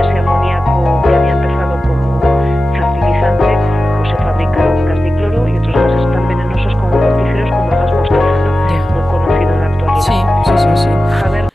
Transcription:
Already playing: fretless electric bass F#1, upright piano F#4 G#4 A#4 C#5 D#5 E5 F5
0.27 upright piano G#5 C#6
0.66 fretless electric bass C2, upright piano F5 A#5
0.86 upright piano D#5 G#5
1.03 fretless electric bass C#2, upright piano C#4 F4 G#4 A#4 C#5 E5
1.13 upright piano F5
1.84 fretless electric bass C2
2.21 fretless electric bass C#2, upright piano F4 G#4 A#4 C#5 F5
2.82 upright piano F5 A#5
3.01 fretless electric bass G1, upright piano D#5 G#5
3.22 upright piano C5 F5
3.39 fretless electric bass G#1, upright piano G#2 D#4 F#4 G#4 C#5 D#5
4.19 fretless electric bass F#1
4.56 fretless electric bass F1, upright piano D#4 F4 F#4 C5 D#5
4.65 upright piano A4
5.36 fretless electric bass A1
5.74 fretless electric bass A#1, upright piano A#2 C#4 F4 G#4 A#4 C5
6.54 fretless electric bass G#1
6.92 fretless electric bass A#1, upright piano C#4 F4 G#4 A#4 C#5
7.01 upright piano D#5
7.52 upright piano D#5 G#5
7.71 fretless electric bass F1, upright piano C5 F5
7.92 upright piano G#4 C#5
8.10 fretless electric bass F#1, upright piano D#4 F#4 G#4 A#4 C5
8.20 upright piano C#5
8.89 fretless electric bass F1
9.27 fretless electric bass F#1, upright piano D#4 F#4 G#4 A#4 D#5
9.88 upright piano G#5 C#6
10.07 fretless electric bass G1, upright piano F5 A#5
10.28 upright piano D#5 G#5
10.46 fretless electric bass G#1, upright piano G#2 C#4 F4 G#4 C#5 E5
10.56 upright piano F5
11.25 fretless electric bass F#1

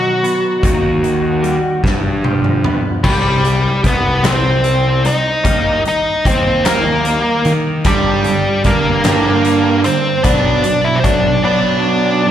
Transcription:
Already playing: clean electric guitar B2 D#3 F#3 D#4, lead electric guitar F#4
0.23 clean electric guitar B3, closed hi-hat
0.63 picked electric bass D#2, clean electric guitar D#3, kick, closed hi-hat
1.03 clean electric guitar D#3, closed hi-hat
1.43 clean electric guitar G3, closed hi-hat
1.84 picked electric bass G2, clean electric guitar G2, kick, snare
2.24 clean electric guitar F3, high tom
2.44 mid tom
2.64 clean electric guitar B3, mid tom
3.03 picked electric bass C2, clean electric guitar C3 G3 C4, lead electric guitar G3 G4, kick, crash
3.44 clean electric guitar C3 G3, closed hi-hat
3.83 picked electric bass C2, clean electric guitar C3 G3, lead electric guitar B3 B4, kick, closed hi-hat
4.23 clean electric guitar C3 G3 C4, lead electric guitar C4, snare, closed hi-hat
4.27 lead electric guitar C5
4.64 closed hi-hat
5.05 clean electric guitar C3 G3, lead electric guitar D#4 D#5, closed hi-hat
5.44 picked electric bass D#2, clean electric guitar D#3 G3 A#3, kick, closed hi-hat
5.85 clean electric guitar D#3 G3, lead electric guitar D#4 D#5, closed hi-hat
6.25 picked electric bass D#2, clean electric guitar D#3 G3, lead electric guitar C4 C5, kick, closed hi-hat
6.65 clean electric guitar D#3 G3 A#3, lead electric guitar A#3 A#4, snare, closed hi-hat
7.05 closed hi-hat
7.45 clean electric guitar D#3 G3, picked electric bass D#3, closed hi-hat
7.84 picked electric bass G2, clean electric guitar G2 D3 G3, lead electric guitar G3 G4, kick, closed hi-hat
8.24 clean electric guitar G2 D3, closed hi-hat
8.64 picked electric bass G2, clean electric guitar G2 D3, lead electric guitar A#3 A#4, kick, closed hi-hat
9.04 clean electric guitar G2 D3 G3, snare, closed hi-hat
9.45 closed hi-hat
9.84 clean electric guitar G2 D3, lead electric guitar C4 C5, closed hi-hat
10.23 picked electric bass B1, clean electric guitar B2 F#3 B3, lead electric guitar D4 D5, kick, closed hi-hat
10.64 clean electric guitar B2 F#3, closed hi-hat
10.84 lead electric guitar E4 E5
10.95 lead electric guitar C5
11.04 picked electric bass B1, clean electric guitar B2 F#3, lead electric guitar D4 D5, kick, closed hi-hat
11.44 clean electric guitar B2 F#3 B3, lead electric guitar D4 D5
12.25 clean electric guitar B2 F#3

